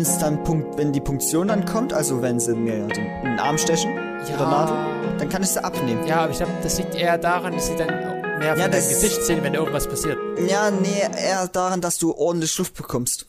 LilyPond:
<<
  \new Staff \with { instrumentName = "Steel-string acoustic guitar" } { \time 4/4 \key des \major \tempo 4 = 84 r1 | des''8 r16 ees''16 des''8 des''16 r8. bes'8 r4 | b'8 r16 ees''16 des''8 des''16 r8. b'8 r4 | des''8 r16 ees''16 des''8 des''16 r8. bes'8 r4 | }
  \new Staff \with { instrumentName = "Electric slide guitar" } { \time 4/4 \key des \major r1 | bes'8 aes'16 bes'8. f'2 r8 | r2. fis'8 gis'16 bes'16~ | bes'4. aes'8 aes'4. r8 | }
  \new Staff \with { instrumentName = "Twelve-string acoustic guitar" } { \time 4/4 \key des \major <des f aes bes f' aes'>2 <des f aes bes f' aes'>4. <aes bes f' aes'>8 | <des f aes bes f' aes'>8 <aes bes f' aes'>16 <aes bes f' aes'>16 <des f aes bes f' aes'>8 <aes bes f' aes'>8. <aes bes f' aes'>16 <aes bes f' aes'>16 <aes bes f' aes'>16 <des f aes bes f' aes'>16 <aes bes f' aes'>16 <fis b e' gis'>8 | <e fis b e' gis'>8 <fis b e' gis'>16 <b e' gis'>16 <e fis b e' gis'>8 <fis b e' gis'>8. <b e' gis'>16 <fis b e' gis'>16 <b e' gis'>16 <e fis b e' gis'>16 <b e' gis'>16 <fis b e' gis'>16 <b e' gis'>16 | <des f aes f' bes'>8 <f aes f' bes'>16 <aes f' bes'>16 <des f aes f' bes'>8 <f aes f' bes'>8. <aes f' bes'>16 <f aes f' bes'>16 <aes f' bes'>16 <des f aes f' bes'>16 <aes f' bes'>16 <fis b e' gis'>16 <b e' gis'>16 | }
>>